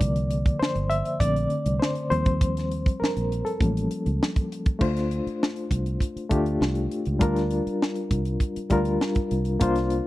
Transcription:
Already playing: D5
0.00 C2 D3 F3 A#3, kick, closed hi-hat
0.16 closed hi-hat
0.31 closed hi-hat
0.46 kick, closed hi-hat
0.59 C5, muted fingered electric bass stroke, snare
0.76 G1, closed hi-hat
0.90 E5, closed hi-hat
1.05 closed hi-hat
1.20 A#1 D3 A3 C4 D5, kick, closed hi-hat
1.36 closed hi-hat
1.50 closed hi-hat
1.66 C2, closed hi-hat
1.80 C5, snare
1.96 closed hi-hat
2.10 D#2 F3 G3 C4 C5, closed hi-hat
2.26 kick, closed hi-hat
2.41 kick, closed hi-hat
2.57 snare, closed hi-hat
2.71 closed hi-hat
2.86 kick, closed hi-hat
3.00 A#4, muted fingered electric bass stroke, snare
3.17 A#1, closed hi-hat
3.32 closed hi-hat
3.45 A4, closed hi-hat
3.60 A1 F3 G3 A#3 C#4, kick, closed hi-hat
3.77 closed hi-hat
3.91 closed hi-hat
4.06 C#2, closed hi-hat
4.23 snare
4.36 kick, closed hi-hat
4.52 closed hi-hat
4.66 kick, closed hi-hat
4.79 D2 A3 D4 F4 C5, kick, crash
4.97 snare, closed hi-hat
5.11 closed hi-hat
5.27 muted fingered electric bass stroke, closed hi-hat
5.43 snare
5.56 closed hi-hat
5.71 C2, kick, closed hi-hat
5.86 closed hi-hat
6.00 kick, closed hi-hat
6.16 muted fingered electric bass stroke, closed hi-hat
6.29 D2 A3 D4 F4 G4, kick, closed hi-hat
6.46 closed hi-hat
6.61 C2, snare
6.75 closed hi-hat
6.91 closed hi-hat
7.06 C#2, closed hi-hat
7.19 D2 G3 D4 F4 A#4, kick, closed hi-hat
7.36 snare, closed hi-hat
7.51 closed hi-hat
7.67 muted fingered electric bass stroke, closed hi-hat
7.82 snare
7.96 closed hi-hat
8.11 C2, kick, closed hi-hat
8.25 closed hi-hat
8.40 kick, closed hi-hat
8.56 muted fingered electric bass stroke, closed hi-hat
8.70 D2 G3 D4 F4 A#4, kick, closed hi-hat
8.85 closed hi-hat
9.01 snare
9.15 kick, closed hi-hat
9.31 C2, closed hi-hat
9.45 closed hi-hat
9.60 C2 A#3 D4 F4 C5, kick, closed hi-hat
9.76 snare, closed hi-hat
9.90 closed hi-hat

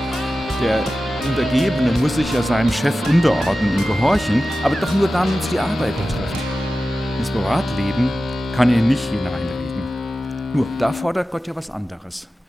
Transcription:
Already playing: C2 C3 G3 C4 G4
0.11 G3 C4 D#4 G4, closed hi-hat
0.48 C2 C3 G3 C4 D#4, kick, closed hi-hat
0.84 C2 C3 G3 C4 D#4 F4 G4, snare, closed hi-hat
1.20 C2 C3 G3 C4 D#4, closed hi-hat
1.57 C2 D#3, closed hi-hat
1.93 A#1 A#2 D3 F3 A#3 D4, kick, closed hi-hat
2.29 A#1 F3 A#3 D4 F4, closed hi-hat
2.67 G#2 D3 F3 A#3 D4, kick, closed hi-hat
3.02 A#1 A#2 D3 F3 A#3 D4 F4 A#5, snare, closed hi-hat
3.40 A#1 D3 F3 A#3 D4 A#5, closed hi-hat
3.76 A#1 D3 C6, closed hi-hat
4.13 D#2 D#3 G3 A#3 D#4 A#5, kick, closed hi-hat
4.49 G3 A#3 D#4 G4, closed hi-hat
4.87 D#2 D#3 G3 A#3 D#4, closed hi-hat
5.23 D#2 D#3 G3 A#3 D#4 G4, snare
5.44 snare
5.60 D#2 D#3 G3 A#3 D#4
5.79 mid tom
5.96 A#1 F3, mid tom
6.17 floor tom
6.33 C2 C3 G3 D#4 G4, snare, crash
6.37 C4

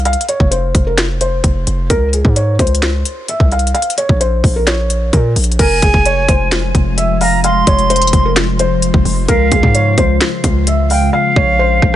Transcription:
Already playing: C2
0.05 F5, closed hi-hat
0.13 closed hi-hat
0.21 closed hi-hat
0.29 C#5, closed hi-hat
0.40 F1, kick
0.51 C5, closed hi-hat
0.75 F1, kick, closed hi-hat
0.87 A#4
0.98 snare, clap, closed hi-hat
1.21 C5, closed hi-hat
1.44 F1, kick, closed hi-hat
1.67 F1, closed hi-hat
1.90 C#2 A#4, kick, closed hi-hat
2.13 G#4, closed hi-hat
2.25 G#2, kick
2.36 C#5, closed hi-hat
2.59 C#2 C5, kick, closed hi-hat
2.67 closed hi-hat
2.75 closed hi-hat
2.82 snare, clap, closed hi-hat
3.05 closed hi-hat
3.28 E5, closed hi-hat
3.40 C2, kick
3.52 F5, closed hi-hat
3.59 closed hi-hat
3.67 closed hi-hat
3.74 F5, closed hi-hat
3.82 closed hi-hat
3.90 closed hi-hat
3.98 C#5, closed hi-hat
4.09 A#1, kick
4.20 C5, closed hi-hat
4.44 A#1, kick, open hi-hat
4.56 A#4
4.67 C#5, snare, clap, closed hi-hat
4.90 closed hi-hat
5.13 A#2 A#4, kick, closed hi-hat
5.36 A#1, closed hi-hat, open hi-hat
5.44 closed hi-hat
5.52 closed hi-hat
5.59 F1 C3 F3 G#3 F4 A#4 G#5, kick, closed hi-hat, crash
5.82 F1 G#4, kick, closed hi-hat
5.94 F1, kick
6.05 C#5, closed hi-hat
6.28 F1 C5, kick, closed hi-hat
6.52 snare, clap, closed hi-hat
6.75 F1, kick, closed hi-hat
6.98 E5, closed hi-hat
7.21 F5 A#5, open hi-hat
7.44 F5 C6, closed hi-hat
7.67 F1 C#5, kick, closed hi-hat
7.79 closed hi-hat
7.90 C5, closed hi-hat
7.96 closed hi-hat
8.02 closed hi-hat
8.07 closed hi-hat
8.13 F1, kick, closed hi-hat
8.25 A#4
8.36 snare, clap, closed hi-hat
8.59 C5, closed hi-hat
8.82 closed hi-hat
8.94 F1, kick
9.05 F1, open hi-hat
9.28 C#2 C#3 A#4 F5, kick, closed hi-hat
9.52 C#2 G#4, kick, closed hi-hat
9.63 G#2, kick
9.74 C#5, closed hi-hat
9.98 C#2 C5, kick, closed hi-hat
10.21 snare, clap, closed hi-hat
10.44 C#2, kick, closed hi-hat
10.67 E5, closed hi-hat
10.90 F5 G5, open hi-hat
11.13 A#3 F5
11.36 A#1 C#5, kick
11.59 C5
11.82 A#1, kick, cross-stick

